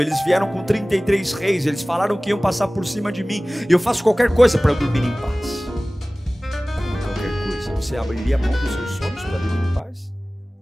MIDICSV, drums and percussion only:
0, 0, Header, 1, 2, 480
1, 0, Start_track
1, 0, Key_signature, -3, "major"
1, 0, Tempo, 248653
1, 569, Time_signature, 4, 2, 24, 8
1, 18906, End_track
2, 0, Start_track
2, 0, Title_t, "Drums"
2, 8264, Note_on_c, 9, 36, 29
2, 8264, Note_on_c, 9, 46, 36
2, 8457, Note_off_c, 9, 36, 0
2, 8457, Note_off_c, 9, 46, 0
2, 8735, Note_on_c, 9, 42, 46
2, 8928, Note_off_c, 9, 42, 0
2, 9016, Note_on_c, 9, 46, 34
2, 9025, Note_on_c, 9, 38, 41
2, 9209, Note_off_c, 9, 46, 0
2, 9216, Note_on_c, 9, 46, 37
2, 9218, Note_off_c, 9, 38, 0
2, 9222, Note_on_c, 9, 36, 28
2, 9409, Note_off_c, 9, 46, 0
2, 9416, Note_off_c, 9, 36, 0
2, 9698, Note_on_c, 9, 42, 43
2, 9708, Note_on_c, 9, 37, 52
2, 9891, Note_off_c, 9, 42, 0
2, 9901, Note_off_c, 9, 37, 0
2, 9975, Note_on_c, 9, 46, 34
2, 10168, Note_off_c, 9, 46, 0
2, 10178, Note_on_c, 9, 46, 37
2, 10179, Note_on_c, 9, 36, 30
2, 10371, Note_off_c, 9, 46, 0
2, 10372, Note_off_c, 9, 36, 0
2, 10640, Note_on_c, 9, 42, 42
2, 10833, Note_off_c, 9, 42, 0
2, 10930, Note_on_c, 9, 46, 34
2, 11123, Note_off_c, 9, 46, 0
2, 11128, Note_on_c, 9, 46, 38
2, 11134, Note_on_c, 9, 36, 29
2, 11321, Note_off_c, 9, 46, 0
2, 11327, Note_off_c, 9, 36, 0
2, 11600, Note_on_c, 9, 42, 43
2, 11609, Note_on_c, 9, 37, 54
2, 11793, Note_off_c, 9, 42, 0
2, 11802, Note_off_c, 9, 37, 0
2, 11881, Note_on_c, 9, 46, 33
2, 12074, Note_off_c, 9, 46, 0
2, 12089, Note_on_c, 9, 46, 37
2, 12095, Note_on_c, 9, 36, 29
2, 12282, Note_off_c, 9, 46, 0
2, 12288, Note_off_c, 9, 36, 0
2, 12572, Note_on_c, 9, 42, 47
2, 12765, Note_off_c, 9, 42, 0
2, 12867, Note_on_c, 9, 46, 34
2, 13056, Note_off_c, 9, 46, 0
2, 13056, Note_on_c, 9, 46, 36
2, 13057, Note_on_c, 9, 36, 28
2, 13250, Note_off_c, 9, 36, 0
2, 13250, Note_off_c, 9, 46, 0
2, 13529, Note_on_c, 9, 42, 45
2, 13539, Note_on_c, 9, 37, 57
2, 13722, Note_off_c, 9, 42, 0
2, 13732, Note_off_c, 9, 37, 0
2, 13814, Note_on_c, 9, 51, 62
2, 13824, Note_on_c, 9, 38, 69
2, 14007, Note_off_c, 9, 51, 0
2, 14017, Note_off_c, 9, 38, 0
2, 14486, Note_on_c, 9, 42, 44
2, 14679, Note_off_c, 9, 42, 0
2, 14979, Note_on_c, 9, 46, 41
2, 14980, Note_on_c, 9, 36, 31
2, 15172, Note_off_c, 9, 46, 0
2, 15173, Note_off_c, 9, 36, 0
2, 15463, Note_on_c, 9, 38, 38
2, 15656, Note_off_c, 9, 38, 0
2, 15746, Note_on_c, 9, 38, 52
2, 15939, Note_off_c, 9, 38, 0
2, 15940, Note_on_c, 9, 36, 55
2, 15949, Note_on_c, 9, 49, 54
2, 16133, Note_off_c, 9, 36, 0
2, 16142, Note_off_c, 9, 49, 0
2, 16242, Note_on_c, 9, 38, 49
2, 16433, Note_on_c, 9, 42, 46
2, 16435, Note_off_c, 9, 38, 0
2, 16626, Note_off_c, 9, 42, 0
2, 16709, Note_on_c, 9, 51, 61
2, 16718, Note_on_c, 9, 38, 67
2, 16902, Note_off_c, 9, 51, 0
2, 16911, Note_off_c, 9, 38, 0
2, 17389, Note_on_c, 9, 42, 45
2, 17398, Note_on_c, 9, 37, 54
2, 17582, Note_off_c, 9, 42, 0
2, 17591, Note_off_c, 9, 37, 0
2, 17665, Note_on_c, 9, 46, 33
2, 17858, Note_off_c, 9, 46, 0
2, 17862, Note_on_c, 9, 36, 29
2, 17862, Note_on_c, 9, 46, 38
2, 18017, Note_on_c, 9, 38, 25
2, 18055, Note_off_c, 9, 36, 0
2, 18055, Note_off_c, 9, 46, 0
2, 18169, Note_off_c, 9, 38, 0
2, 18169, Note_on_c, 9, 38, 37
2, 18317, Note_on_c, 9, 42, 46
2, 18362, Note_off_c, 9, 38, 0
2, 18510, Note_off_c, 9, 42, 0
2, 18606, Note_on_c, 9, 46, 34
2, 18799, Note_off_c, 9, 46, 0
2, 18800, Note_on_c, 9, 46, 41
2, 18815, Note_on_c, 9, 36, 30
2, 18906, Note_off_c, 9, 36, 0
2, 18906, Note_off_c, 9, 46, 0
2, 18906, End_track
0, 0, End_of_file